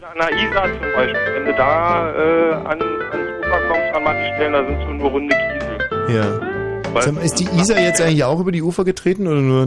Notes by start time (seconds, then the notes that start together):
0.32 C2 C3 E3 A3 E4 G4 A4
0.52 G4 B4
0.64 C3 E3 A3 E4 G4 A4 C5, cajon slap
0.83 A4 C5
0.95 G1 C3 E3 A3 E4 G4
1.14 B4 D5
1.25 C3 E3 A3 E4 G4 A4 C5, cajon slap
1.45 A3 C#4 E4 G4 C#5 E5
1.57 A1 E3 G3 C#4 E4 A4
1.88 E3 G3 C#4 E4 A4, cajon slap
2.19 E1 E3 G3 C#4 E4 A4
2.38 A3 C#4 E4 G4
2.51 E3 G3 C#4 E4 A4, cajon slap
2.81 A1 D3 A3 C4 F4 A4
3.01 G4 B4
3.12 D3 A3 C4 F4 A4 C5, cajon slap
3.43 D2 D3 A3 C4 F4 A4 D5
3.62 A3 C4 D4 F4
3.74 D3 A3 C4 F4 A4 C5 E5, cajon slap
3.93 D5 F5
4.05 G1 D3 F3 G3 B3 D4 F4 G4
4.36 D3 F3 B3 D4 G4, cajon slap
4.55 G3 B3 D4 F4
4.68 D2 D3 F3 B3 D4 G4
4.99 D3 F3 B3 D4 G4, cajon slap
5.30 C2 C3 E3 A3 E4 G4 E5
5.50 D5
5.60 C3 E3 A3 E4 G4, cajon slap
5.80 C5
5.91 G1 C3 E3 A3 E4 G4 A4
6.11 A4
6.22 C3 E3 A3 E4 G4, cajon slap
6.40 G3 A3 C#4 E4 G4
6.53 A1 E3 G3 C#4 E4 A4
6.84 E3 G3 C#4 E4 A4, cajon slap
7.15 E1 E3 G3 C#4 E4 A4
7.34 G3 A3 C#4 E4
7.46 E3 G3 C#4 E4 A4, cajon slap
7.76 A1 D3 A3 C4 D4 F4 A4 E5
7.97 D5